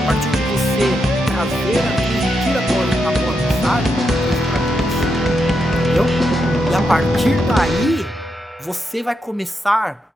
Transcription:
Already playing: D2 D3 F#3 A3 D4 A4 D5 F#5
0.10 A3 D4 A4, kick, shaker
0.21 shaker
0.33 C2 C3 E3 G3 C4 G4 C5, kick, crash, shaker
0.45 shaker
0.55 C2, shaker
0.79 C2 C3 G3 C4, snare, crash, shaker
1.03 C2 G3 C4 D5, kick, shaker
1.16 shaker
1.27 C2, kick, crash, shaker
1.39 shaker
1.49 C2 D5, shaker
1.62 shaker
1.73 A1 C3 G3 C4 E5, snare, crash, shaker
1.97 B1 B2 D#3 F#3 B3 F#4 B4, kick, crash, shaker
2.10 shaker
2.20 B1 B2 F#3 B3 F#5, crash, shaker
2.33 shaker
2.44 E5, shaker
2.57 shaker
2.68 B1 B2 F#3 B3, snare, crash, shaker
2.80 shaker
2.91 F#3 B3 D#5, kick, shaker
3.04 shaker
3.15 B1, kick, shaker
3.27 high tom, shaker
3.38 B1, shaker
3.51 kick
3.61 A1 B2 F#3 B3, snare, shaker
3.85 F#3 B3, kick, shaker
3.98 snare, shaker
4.08 E1 E2 B2 E3 G3 B3 G4 B4, kick, crash, shaker
4.32 kick, crash
4.44 crash
4.56 kick, crash
4.68 crash
4.79 kick, crash
4.91 crash
5.03 kick, crash
5.14 crash
5.26 kick, crash
5.38 crash
5.49 kick, crash
5.61 crash
5.73 kick, crash
5.85 crash
5.96 kick, crash
6.08 crash
6.20 snare
6.32 snare
6.43 high tom
6.55 high tom
6.66 high tom
6.78 mid tom
6.90 mid tom
7.02 mid tom
7.14 mid tom
7.26 mid tom
7.38 floor tom
7.50 floor tom
7.55 E1 E2 B2 E3 G3 B3 G4 B4, kick, snare, crash
7.59 E3

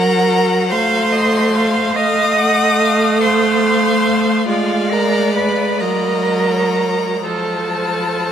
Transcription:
Already playing: F#3 A#4 F#5 A#5
0.70 A3 C5 F5 C6
1.12 D#5
1.54 F5
1.94 A3 D#5 F5 D#6
2.37 F#5
2.79 F5
3.21 C5 F5 C6
4.48 G#3 F4 D5 F5
4.91 A#4 A#5
5.36 B4 B5
5.80 F#3 A#4 D#5 A#5
6.52 C#5
7.25 F3 A4 C5 A5

